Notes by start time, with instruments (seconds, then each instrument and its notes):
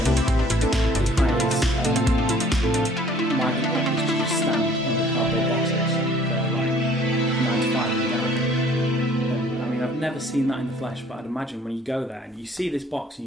Already playing: string machine C3 A3 E4 B4
0.05 fm bass C2, analog polysynth C4 E4 G4, synth arpeggio sound D4, closed hi-hat
0.17 synth arpeggio sound C4, closed hi-hat
0.28 fm bass A1, synth arpeggio sound C4, kick, closed hi-hat
0.39 synth arpeggio sound D4
0.50 fm bass A1, synth arpeggio sound E4, closed hi-hat
0.61 analog polysynth C4 E4 A4, synth arpeggio sound D4, closed hi-hat
0.73 fm bass A1, synth arpeggio sound E4, kick, snare, closed hi-hat
0.84 synth arpeggio sound E4
0.95 fm bass G1, synth arpeggio sound D4, closed hi-hat
1.06 closed hi-hat
1.17 analog polysynth A2 C4 F4 A4, string machine F3 F4, synth arpeggio sound E4, kick, closed hi-hat
1.29 synth arpeggio sound D4
1.40 synth arpeggio sound E4, closed hi-hat
1.51 synth arpeggio sound D4, closed hi-hat
1.62 synth arpeggio sound E4, kick, snare, closed hi-hat
1.84 analog polysynth A2 C4 F4 A4, synth arpeggio sound D4, closed hi-hat
1.96 synth arpeggio sound C4, closed hi-hat
2.07 synth arpeggio sound C4, kick, closed hi-hat
2.18 synth arpeggio sound D4
2.29 synth arpeggio sound E4, closed hi-hat
2.40 synth arpeggio sound D4, closed hi-hat
2.52 synth arpeggio sound E4, kick, snare, closed hi-hat
2.63 analog polysynth A2 C4 F4 A4, synth arpeggio sound E4
2.74 synth arpeggio sound D4, closed hi-hat
2.85 closed hi-hat
2.97 string machine D3 E4, synth arpeggio sound E4
3.08 synth arpeggio sound D4
3.19 synth arpeggio sound E4
3.30 synth arpeggio sound D4
3.41 synth arpeggio sound E4
3.64 synth arpeggio sound D4
3.75 synth arpeggio sound C4
3.86 synth arpeggio sound C4
3.97 synth arpeggio sound D4
4.08 synth arpeggio sound E4
4.20 synth arpeggio sound D4
4.31 synth arpeggio sound E4
4.42 synth arpeggio sound E4
4.53 synth arpeggio sound D4
4.76 string machine C3 E3 G3
6.55 string machine C3 A3 B3 E4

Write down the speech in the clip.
of them, he hires um, migrant workers to just stand under cardboard boxes for like nine to five in a gallery. And I mean, I've never seen that in the flesh, but I'd imagine when you go there and you see this box and